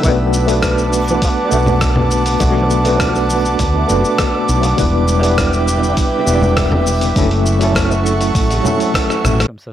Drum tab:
HH |o--oo---o---o--o|o--oo---o---o--o|o--oo---o---o--o|oo-oo--ooo-oo--o|
SH |x-xxxxxxx-xxx-xx|x-xxxxxxx-xxx-xx|x-xxxxxxx-xxx-xx|x-xxxxxxxxxxxxxx|
SD |----r-------r---|----r-------r---|----r-------r---|----r-------rrrr|
CG |-----------O-O--|----------------|-----------O-O--|----------O---O-|
BD |o---o---o---o---|o---o---o---o---|o---o---o---o---|o---o---o---o---|